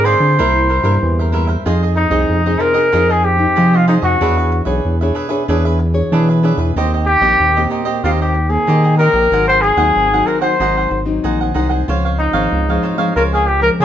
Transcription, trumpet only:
0.05 C5
1.96 D#4
2.61 A#4
3.11 G#4
3.25 G4
3.76 F4
3.88 D#4
4.03 F#4
7.06 G4
8.04 F4
8.21 G4
8.50 G#4
8.98 A#4
9.48 C5
9.62 G#4
10.27 A#4
10.41 C5
12.19 D#4
13.16 A#4
13.34 G#4
13.47 G4
13.62 A#4
13.81 G#4

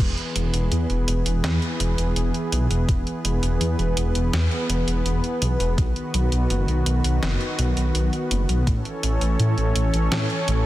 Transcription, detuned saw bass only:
0.00 E1
0.36 E1
0.54 E1
0.72 E2
0.90 E1
1.08 E1
1.26 E1
1.44 E2
1.80 E1
1.98 E1
2.16 E1
2.52 B1
2.70 E1
2.89 E1
3.25 E1
3.43 E1
3.61 E2
3.79 E1
3.97 E1
4.15 E1
4.33 E2
4.69 E1
4.87 E1
5.05 E1
5.42 B1
5.60 E1
5.78 B1
6.14 B1
6.32 B1
6.50 F#1
6.68 B1
6.86 B1
7.05 B1
7.23 F#1
7.59 B1
7.77 B1
7.95 B1
8.31 F#1
8.49 B1
8.67 A1
9.03 A1
9.22 A1
9.40 A2
9.58 A1
9.76 A1
9.94 A1
10.12 A2
10.48 A1

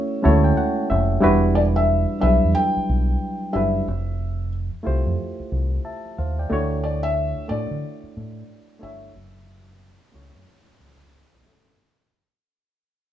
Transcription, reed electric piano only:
Already playing: A3 C#4 E4 F#4 C#5
0.22 G#3 C#4 E4 F#4 C#5 A5
0.28 A3
0.44 G5
0.57 F#5
0.90 E5
1.20 G3 D4 E4 F#4 B4
2.20 F#3 D4 E4 B4
2.26 G3
3.53 G3 D4 E4 F#4 B4
4.83 A3 E4 F4 G4 C5
5.85 E5 A5
6.18 C5 F5
6.39 D5 G5
6.50 A3 D4 E4 F#4 C#5
7.48 A3 D4 E4 F#4 D5
8.79 A3 D4 E4 F#4 C#5
10.12 A3 C#4 E4 F#4 C#5
11.43 A3 C#4 E4 F#4
11.47 A4

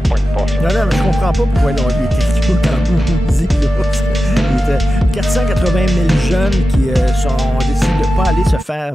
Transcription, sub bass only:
0.05 G1
1.34 G1
2.21 A1
3.07 F1
3.50 G1
4.80 G1
5.40 F#1
5.66 G1
6.52 G1
6.95 G1
8.25 G1

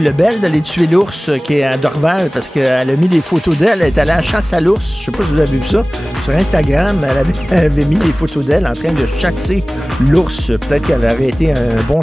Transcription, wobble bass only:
0.07 G#1
0.31 G#1
0.45 G#1
0.68 G#1
0.78 G#1
1.48 F#1
1.86 B1
2.09 G#1
2.33 G#1
2.65 G#1
2.88 G#1
3.12 G#1
3.82 G#1
4.20 G#1
4.29 G#1
5.14 G#1
5.37 G#1
5.93 B1
6.17 G#1
6.31 G#1
6.78 G#1
7.25 G#1
7.48 G#1
7.57 G#1
7.95 G#1
8.04 G#1
8.89 G#1
9.12 G#1
9.68 B1
9.92 G#1
10.06 A#1
10.62 G#1
10.85 G#1
11.09 B1
11.32 G#1
11.70 G#1
11.79 G#1

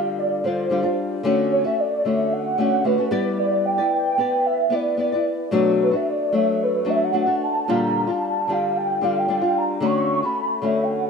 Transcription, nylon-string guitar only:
Already playing: D3 G3 D4 F4
0.44 D3 G3 D4 F4
0.70 D3 G3 D4 F4
0.83 G3 D4 F4
1.23 D3 A3 C#4 F#4
1.64 A3 C#4 F#4
2.05 D3 A3 C#4 F#4
2.58 D3 A3 C#4 F#4
2.84 D3 A3 C#4 F#4
2.98 A3 C#4 F#4
3.11 G3 B3 E4 B4 D5
3.78 E4 B4 D5
4.18 B3 E4 B4 D5
4.70 B3 E4 B4 D5
4.97 B3 E4 B4 D5
5.12 E4 B4 D5
5.51 B2 F#3 A3 D4 F#4
5.91 A3 D4 F#4
6.32 F#3 A3 D4 F#4
6.85 F#3 A3 D4 F#4
7.12 F#3 A3 D4 F#4
7.26 A3 D4 F#4
7.68 A#2 D3 G3 D4 F4
8.07 G3 D4 F4
8.48 D3 G3 D4 F4
9.01 D3 G3 D4 F4
9.28 D3 G3 D4 F4
9.41 G3 D4 F4
9.80 D3 A3 C#4 F#4
10.23 A3 C#4 F#4
10.62 D3 A3 C#4 F#4

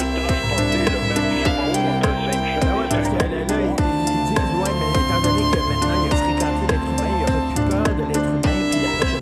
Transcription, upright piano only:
Already playing: C4
0.29 C4
0.58 D4
1.16 D4
1.45 D4
2.03 C4
2.62 C4
2.91 D4
3.49 D4
3.78 D4
4.36 C4
4.95 C4
5.24 D4
5.82 D4
6.12 D4
6.69 C4
7.27 C4
7.57 D4
8.15 D4
8.44 D4
9.02 C4

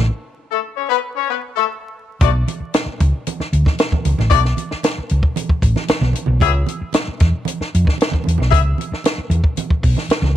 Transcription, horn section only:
0.51 A3 A4
0.77 C#4 C#5
0.89 B3 B4
1.16 C#4 C#5
1.30 B3 B4
1.56 A3 A4
2.21 A3 F#4 D5
4.30 A3 F#4 D5
6.42 B3 G#4 E5
8.51 B3 G#4 E5

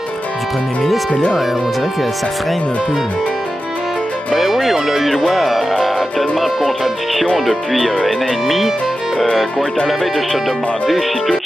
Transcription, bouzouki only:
0.06 G2 E3 C4 E4
0.22 G2 E3 C4 E4
0.57 G2 E3 C4 E4
0.73 A2 F3 C4 F4
1.07 A2 F3 C4 F4
1.23 A2 F3 C4 F4
1.57 A2 F3 C4 F4
1.72 G2 D3 A#3 F4
2.08 G2 D3 A#3 F4
2.24 G2 D3 A#3 F4
2.58 G2 D3 A#3 F4
2.74 G2 E3 C4 E4
2.93 G2 E3 C4 E4
3.10 G2 E3 C4 E4
3.26 G2 E3 C4 E4
3.45 G2 E3 C4 E4
3.60 G2 E3 C4 E4
3.75 A2 F3 D4 E4
3.94 A2 F3 D4 E4
4.10 A2 F3 D4 E4
4.26 A2 F3 D4 E4
4.45 A2 F3 D4 E4
4.60 A2 F3 D4 E4
4.77 G2 D3 C4 E4
4.95 G2 D3 C4 E4
5.11 G2 D3 C4 E4
5.25 G2 D3 C4 E4
5.44 G2 D3 C4 E4
5.61 G2 D3 C4 E4
5.76 A2 G3 C4 F4
5.95 A2 G3 C4 F4
6.11 A2 G3 C4 F4
6.27 A2 G3 C4 F4
6.45 A2 G3 C4 F4
6.62 A2 G3 C4 F4
6.78 A2 F3 D4 E4
6.96 A2 F3 D4 E4
7.12 A2 F3 D4 E4
7.28 A2 F3 D4 E4
7.46 A2 F3 D4 E4
7.62 A2 F3 D4 E4
7.78 C3 E3 A3 E4
7.97 C3 E3 A3 E4
8.12 C3 E3 A3 E4
8.28 C3 E3 A3 E4
8.46 C3 E3 A3 E4
8.62 C3 E3 A3 E4
8.78 C3 F3 A3 F4
8.96 C3 F3 A3 F4
9.12 C3 F3 A3 F4
9.29 C3 F3 A3 F4
9.47 C3 F3 A3 F4
9.64 C3 F3 A3 F4
9.78 A#2 D3 D4 G4
9.97 A#2 D3 D4 G4
10.13 A#2 D3 D4 G4
10.29 A#2 D3 D4 G4
10.48 A#2 D3 D4 G4
10.64 A#2 D3 D4 G4
10.80 G2 G3 C4 E4
10.98 G2 G3 C4 E4
11.14 G2 G3 C4 E4
11.31 G2 G3 C4 E4

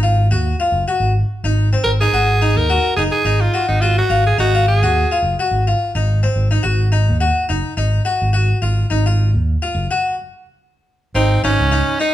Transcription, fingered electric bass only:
Already playing: G#1
0.32 D#2
0.72 F#1
1.00 G#1
1.44 G#1
1.85 G#1
2.13 G#1
2.56 D#2
2.97 F#1
3.25 G#1
3.69 G#1
4.10 G#1
4.38 G#1
4.82 D#2
5.22 F#1
5.51 G#1
5.95 G#1
6.36 G#1
6.64 G#1
7.09 D#2
7.50 F#1
7.77 G#1
8.22 G#1
8.62 G#1
8.91 G#1
9.34 D#2
9.75 F#1
11.15 G#1
11.43 G#1
11.60 C#2

